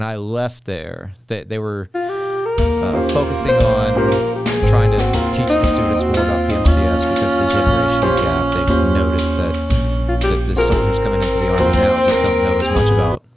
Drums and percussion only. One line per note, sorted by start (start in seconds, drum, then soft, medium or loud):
2.58 kick soft
2.58 ride soft
3.09 hi-hat pedal soft
3.09 ride medium
3.60 kick soft
3.60 ride soft
4.12 cross-stick soft
4.12 hi-hat pedal soft
4.12 ride soft
4.46 snare medium
4.46 ride medium
4.98 snare soft
5.13 hi-hat pedal soft
5.13 ride medium
5.47 ride soft
5.63 kick soft
5.63 ride medium
6.14 cross-stick soft
6.14 hi-hat pedal soft
6.14 ride medium
6.49 ride soft
6.65 kick soft
6.65 ride soft
7.01 snare soft
7.16 hi-hat pedal medium
7.16 ride medium
7.50 ride medium
7.67 kick soft
8.02 ride soft
8.17 cross-stick soft
8.17 hi-hat pedal soft
8.17 ride soft
8.52 ride soft
8.67 kick soft
8.67 ride soft
9.18 hi-hat pedal medium
9.18 ride medium
9.54 ride soft
9.70 kick soft
9.70 ride soft
10.21 cross-stick soft
10.21 hi-hat pedal medium
10.21 ride medium
10.72 kick soft
10.72 ride soft
11.22 hi-hat pedal medium
11.22 ride medium
11.58 ride soft
11.73 kick soft
11.73 ride soft
12.08 snare medium
12.08 ride medium
12.25 hi-hat pedal soft
12.60 ride soft
12.76 kick soft
12.76 ride soft